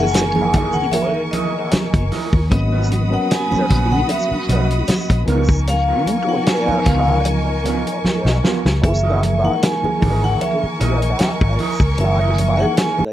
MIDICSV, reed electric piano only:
0, 0, Header, 1, 2, 480
1, 0, Start_track
1, 0, Tempo, 789474
1, 1529, Time_signature, 4, 2, 24, 8
1, 7933, End_track
2, 0, Start_track
2, 0, Title_t, "Reed electric piano"
2, 0, Program_c, 0, 4
2, 0, Control_c, 0, 64, 127
2, 0, Note_on_c, 0, 51, 68
2, 0, Note_on_c, 0, 52, 73
2, 0, Note_on_c, 0, 58, 70
2, 0, Note_on_c, 0, 63, 64
2, 0, Note_on_c, 0, 68, 83
2, 139, Note_off_c, 0, 52, 0
2, 142, Note_off_c, 0, 58, 0
2, 144, Note_off_c, 0, 63, 0
2, 147, Note_off_c, 0, 68, 0
2, 201, Note_on_c, 0, 52, 73
2, 208, Note_on_c, 0, 58, 75
2, 212, Note_off_c, 0, 51, 0
2, 212, Note_on_c, 0, 51, 73
2, 217, Note_on_c, 0, 68, 80
2, 898, Note_off_c, 0, 52, 0
2, 902, Note_off_c, 0, 58, 0
2, 904, Note_off_c, 0, 51, 0
2, 906, Note_off_c, 0, 68, 0
2, 1518, Note_on_c, 0, 54, 81
2, 1523, Note_on_c, 0, 59, 70
2, 1529, Note_on_c, 0, 61, 73
2, 1535, Note_on_c, 0, 58, 88
2, 1536, Control_c, 0, 64, 0
2, 1630, Control_c, 0, 64, 127
2, 1784, Note_off_c, 0, 54, 0
2, 1787, Note_off_c, 0, 59, 0
2, 1790, Note_off_c, 0, 61, 0
2, 1793, Note_off_c, 0, 58, 0
2, 1888, Note_on_c, 0, 54, 85
2, 1892, Note_on_c, 0, 59, 74
2, 1897, Note_on_c, 0, 61, 77
2, 1902, Note_on_c, 0, 70, 86
2, 2061, Note_off_c, 0, 54, 0
2, 2063, Note_off_c, 0, 59, 0
2, 2065, Note_off_c, 0, 61, 0
2, 2068, Note_off_c, 0, 70, 0
2, 2131, Note_on_c, 0, 54, 74
2, 2132, Note_on_c, 0, 59, 64
2, 2140, Note_on_c, 0, 61, 74
2, 2147, Note_on_c, 0, 58, 81
2, 2824, Note_off_c, 0, 54, 0
2, 2824, Note_off_c, 0, 59, 0
2, 2828, Note_off_c, 0, 61, 0
2, 2832, Note_off_c, 0, 58, 0
2, 3194, Note_on_c, 0, 53, 77
2, 3202, Note_on_c, 0, 59, 72
2, 3206, Note_on_c, 0, 63, 70
2, 3210, Note_on_c, 0, 70, 83
2, 3219, Control_c, 0, 64, 0
2, 3310, Control_c, 0, 64, 127
2, 3682, Note_off_c, 0, 53, 0
2, 3686, Note_off_c, 0, 59, 0
2, 3688, Note_off_c, 0, 63, 0
2, 3690, Note_off_c, 0, 70, 0
2, 3809, Note_on_c, 0, 53, 76
2, 3814, Note_on_c, 0, 59, 67
2, 3816, Note_on_c, 0, 63, 70
2, 3822, Note_on_c, 0, 65, 84
2, 3981, Note_off_c, 0, 53, 0
2, 3984, Note_off_c, 0, 59, 0
2, 3985, Note_off_c, 0, 63, 0
2, 3988, Note_off_c, 0, 65, 0
2, 4048, Note_on_c, 0, 52, 62
2, 4052, Note_on_c, 0, 59, 74
2, 4055, Note_on_c, 0, 63, 67
2, 4061, Note_on_c, 0, 70, 79
2, 4086, Note_on_c, 0, 53, 71
2, 4090, Note_off_c, 0, 52, 0
2, 4744, Note_off_c, 0, 59, 0
2, 4746, Note_off_c, 0, 63, 0
2, 4749, Note_off_c, 0, 70, 0
2, 4761, Note_off_c, 0, 53, 0
2, 5364, Note_on_c, 0, 52, 73
2, 5368, Note_on_c, 0, 58, 71
2, 5373, Note_on_c, 0, 51, 65
2, 5376, Control_c, 0, 64, 0
2, 5380, Note_on_c, 0, 68, 75
2, 5480, Control_c, 0, 64, 127
2, 5628, Note_off_c, 0, 52, 0
2, 5630, Note_off_c, 0, 58, 0
2, 5632, Note_off_c, 0, 51, 0
2, 5636, Note_off_c, 0, 68, 0
2, 5737, Note_on_c, 0, 52, 75
2, 5738, Note_on_c, 0, 58, 68
2, 5742, Note_on_c, 0, 63, 71
2, 5749, Note_on_c, 0, 70, 84
2, 5906, Note_off_c, 0, 52, 0
2, 5906, Note_off_c, 0, 58, 0
2, 5908, Note_off_c, 0, 63, 0
2, 5912, Note_off_c, 0, 70, 0
2, 5974, Note_on_c, 0, 52, 68
2, 5979, Note_on_c, 0, 58, 65
2, 5983, Note_on_c, 0, 51, 67
2, 5990, Note_on_c, 0, 68, 89
2, 6665, Note_off_c, 0, 52, 0
2, 6668, Note_off_c, 0, 58, 0
2, 6670, Note_off_c, 0, 51, 0
2, 6673, Note_off_c, 0, 68, 0
2, 7283, Note_on_c, 0, 52, 75
2, 7290, Note_on_c, 0, 58, 63
2, 7294, Note_on_c, 0, 51, 70
2, 7299, Note_on_c, 0, 70, 79
2, 7547, Note_off_c, 0, 52, 0
2, 7551, Note_off_c, 0, 58, 0
2, 7552, Note_off_c, 0, 51, 0
2, 7555, Note_off_c, 0, 70, 0
2, 7649, Note_on_c, 0, 52, 72
2, 7656, Note_on_c, 0, 58, 70
2, 7660, Note_on_c, 0, 63, 74
2, 7667, Note_on_c, 0, 68, 82
2, 7821, Note_off_c, 0, 52, 0
2, 7825, Note_off_c, 0, 58, 0
2, 7827, Note_off_c, 0, 63, 0
2, 7830, Note_off_c, 0, 68, 0
2, 7891, Note_on_c, 0, 52, 70
2, 7896, Note_on_c, 0, 58, 67
2, 7899, Note_on_c, 0, 51, 66
2, 7904, Note_on_c, 0, 67, 72
2, 7933, Note_off_c, 0, 51, 0
2, 7933, Note_off_c, 0, 52, 0
2, 7933, Note_off_c, 0, 58, 0
2, 7933, Note_off_c, 0, 67, 0
2, 7933, End_track
0, 0, End_of_file